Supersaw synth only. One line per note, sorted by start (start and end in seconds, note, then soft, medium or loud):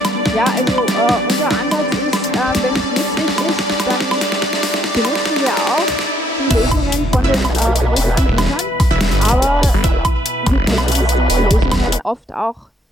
0.00 0.59 D5 medium
0.67 1.43 D5 loud
1.51 2.26 D5 loud
2.34 3.09 D5 loud
3.17 3.57 D5 loud
3.59 3.99 D5 loud
4.01 4.41 D5 loud
4.42 4.82 D5 loud
4.84 5.03 D5 loud
5.05 5.24 D5 loud
5.26 5.45 D5 loud
5.46 5.66 D5 loud
5.67 5.87 D5 loud
5.88 6.07 D5 loud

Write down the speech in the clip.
Ja, also äh, unser Ansatz ist, äh, wenn es nützlich ist, dann benutzen wir auch die Lösungen von den äh, Großanbietern, aber wir können uns die Lösungen oft auch